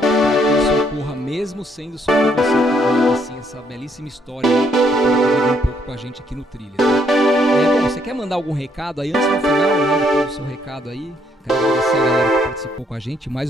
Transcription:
0.02 A3 D4 F#4 A4 D5
2.08 A3 D4 F#4 A4 D5
2.37 B3 D4 E4 G4 B4
4.43 B3 D4 E4 G4 B4
4.73 B3 D4 G4 A4 B4
6.79 B3 D4 G4 A4 B4
7.08 B3 D4 G4 B4 D5
9.14 B3 D4 G4 B4 D5
9.44 D4 G4 A4 D5
11.49 E4 G4 A4 C5

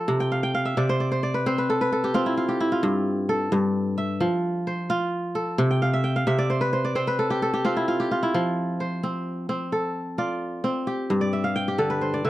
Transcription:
Already playing: F3 F4 A4 C5
0.08 C3
0.20 G5
0.32 F5
0.43 G5
0.55 F5
0.65 E5
0.77 C3 D5
0.89 C5
1.00 D5
1.12 C5
1.23 D5
1.34 B4
1.46 C4 C5
1.58 B4
1.70 A4
1.81 B4
1.92 A4
2.04 G4
2.14 C4 F4
2.26 E4
2.37 F4
2.49 G4
2.60 E4
2.72 F4
2.83 G2
3.29 A4
3.52 G2
3.98 E5
4.20 F3
4.67 C5
4.90 F4
5.35 A4
5.58 C3
5.71 G5
5.82 F5
5.93 E5
6.04 G5
6.16 F5
6.27 C3 E5
6.39 D5
6.50 C5
6.61 B4
6.73 C5
6.85 D5
6.95 C4 C5
7.07 B4
7.19 A4
7.30 G4
7.42 A4
7.54 G4
7.65 C4 F4
7.77 E4
7.88 F4
8.00 G4
8.11 F4
8.23 E4
8.34 F3
8.80 C5
9.03 C4
9.49 C4
9.72 A4
10.18 F4 D5
10.64 C4
10.87 G4
11.10 G2
11.21 D5
11.33 E5
11.44 F5
11.56 G5
11.68 G4
11.78 D3 A4
11.90 B4
12.01 C5
12.14 D5
12.25 D3 E5

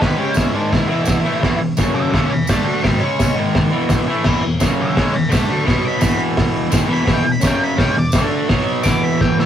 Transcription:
0.00 G#2 D#3 G#3 B4, kick, snare, open hi-hat
0.16 C#3 G#3 C#4 G4
0.34 E4, kick, snare, open hi-hat, tambourine
0.53 G#2 D#3 G#3 D4
0.72 E4, kick, snare, open hi-hat
0.87 E2 B2 E3 E4
1.05 kick, snare, open hi-hat, tambourine
1.23 A2 E3 A3
1.41 E2 B2 E3, kick, snare, open hi-hat
1.59 E2 B2
1.77 F#2 C#3 F#3, kick, snare, open hi-hat, tambourine
1.95 D5 F#5
2.11 C#3 G#3 C#4 D5 F#5, kick, snare, open hi-hat
2.31 E2 B2 G#5 B5
2.47 D3 A3 D4 G5 B5, kick, snare, open hi-hat, tambourine
2.65 B5 D6
2.82 G#2 D#3 G#3, kick, snare, open hi-hat
2.86 B5 D6
2.99 C#3 G#3 C#4
3.04 C#6
3.19 kick, snare, open hi-hat, tambourine
3.35 G#2 D#3 G#3
3.55 kick, snare, open hi-hat
3.71 E2 B2 E3
3.89 kick, snare, open hi-hat, tambourine
4.08 A2 E3 A3
4.24 E2 B2 E3, kick, snare, crash
4.44 E2 B2
4.60 F#2 C#3 F#3, kick, snare, open hi-hat, tambourine
4.80 D5 F#5
4.95 C#3 G#3 C#4 D5 F#5, kick, snare, open hi-hat
5.14 E2 B2 G#5 B5
5.29 D3 A3 D4 G5 B5, kick, snare, open hi-hat, tambourine
5.50 B5 D6
5.65 B2 F#3 B3 B5 D6, kick, snare, open hi-hat
5.88 B5
5.98 E2 B2 E3, tambourine
6.02 kick, snare, open hi-hat
6.37 kick, snare, open hi-hat
6.70 G#2 D#3 G#3, kick, snare, open hi-hat, tambourine
6.87 E2 B2 E3
6.93 B5
7.05 E2 B2 E3, kick, snare, open hi-hat
7.14 G5
7.24 E2 B2
7.32 B5
7.40 F#2 C#3 F#3, kick, snare, open hi-hat, tambourine
7.47 G5
7.64 B5
7.76 C#3 G#3 C#4 G5, kick, snare, open hi-hat
7.96 E2 B2 D5
8.12 D3 A3 D4, kick, snare, open hi-hat, tambourine
8.49 B2 F#3 B3, kick, snare, open hi-hat
8.83 E2 B2 E3 D6, kick, snare, open hi-hat, tambourine
9.03 B5
9.21 G5, kick, snare
9.39 E5, snare

